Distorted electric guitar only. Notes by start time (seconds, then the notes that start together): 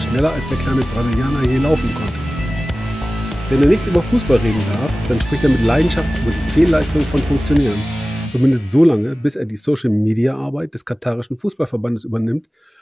Already playing: A2 E3 A3
0.19 E2 B2 E3
0.82 E2 B2 E3
1.45 E2 B2 E3
1.78 B2 E3
2.09 E2 B2 E3
2.72 A2 E3 A3
3.33 A2 E3 A3
3.95 A2 E3 A3
4.27 E3 A3
4.58 A2 E3 A3
5.20 A2 E3 A3